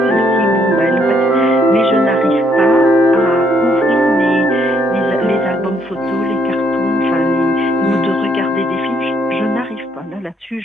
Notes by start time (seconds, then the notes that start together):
Already playing: C3 B3 G4 G5
0.11 A3 F4 A5
0.42 G3
0.71 C3 E4 G5
0.87 B3
1.01 G4 F5
1.30 C4 E5
1.61 E4
1.91 C4 A4
2.23 D4
2.52 E4 G4 A5
2.84 G4 G5
3.16 F4 A4 F5
3.49 E4
3.82 D4 G4 A5
4.16 F4
4.49 B3 G4 G5
5.21 A3 F4 F5
5.58 G3
5.95 C3 C4 E4 C5